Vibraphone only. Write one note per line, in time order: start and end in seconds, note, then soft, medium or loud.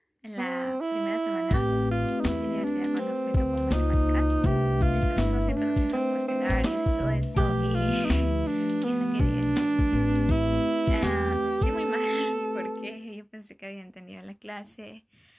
1.49 3.66 A3 medium
1.49 3.66 C4 medium
1.49 3.67 G4 medium
1.49 3.68 B4 medium
3.69 4.43 A#3 medium
3.69 4.44 D#4 soft
3.69 4.44 F4 medium
3.69 4.44 C5 medium
4.42 7.31 A3 medium
4.42 7.32 D4 medium
4.42 7.33 B4 medium
4.42 7.33 E5 medium
7.35 9.88 F3 medium
7.35 9.88 A3 medium
7.35 9.89 G4 medium
7.35 9.89 B4 medium
9.91 12.80 A3 medium
9.91 12.81 C4 medium
9.91 12.82 G4 medium
9.91 12.82 B4 medium